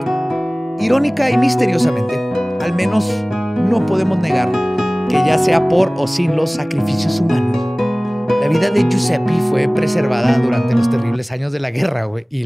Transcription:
Already playing: C#3 E3 C#4 E4
0.06 F#4
0.30 E3 E4
0.79 G#2
1.05 E4
1.30 B2 F#4
1.58 B4
1.80 B3 C#5
2.09 D#5
2.31 F#2 B4
2.60 C#5
2.80 G#2
2.85 B4
3.10 A#4
3.30 G#3 G#4
3.56 B3
3.80 D#3
4.05 D#4
4.29 F#2 F#3 B3 C#4 F#4
4.54 G#4
4.78 F#3 G#4
5.07 B3
5.14 F#4
5.29 C#3
5.52 E4
5.79 C#3
6.03 C#4
6.27 E3 C#4
6.54 C#4
6.78 G#2
7.05 E4
7.29 B2 G#4
7.54 C#5
7.78 G#3 B4
8.05 G#4
8.28 G#3 B4
8.54 A#4
8.77 B2 G#4
9.04 F#4
9.25 G#3 G#4
9.51 D#4
9.75 G#3
10.00 G#4
10.23 B2 A#3 F#4
10.28 A#4
10.53 D#5
10.72 A#3
10.77 C#5
10.98 C#4

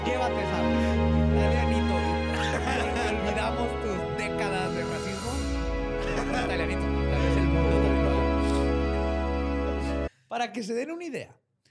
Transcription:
Already playing: D#2 A#3 C5 A#5
0.00 D#2 A#3 D#4 G#4 A#4 C5 D#5
1.29 A#3 D#4 G#4 C5 G#5
2.62 C#2 B3 E4 G#4 B4 C#5 E5 F#5, cymbal swell
3.92 E1 E2 B3 E4 G#4 B4 E5
4.61 B3
4.92 G#3
5.26 C#2 C#3 B3 C#4 E4 G#4 B4 C#5 E5 D7, sub drop
5.94 B4 C#7
7.57 B5
9.89 D5

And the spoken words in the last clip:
Llévate esa, Italianito. Y, olvidamos tus décadas de racismo. No, con italianito. Tal vez el mundo también lo haga. Para que se den una idea,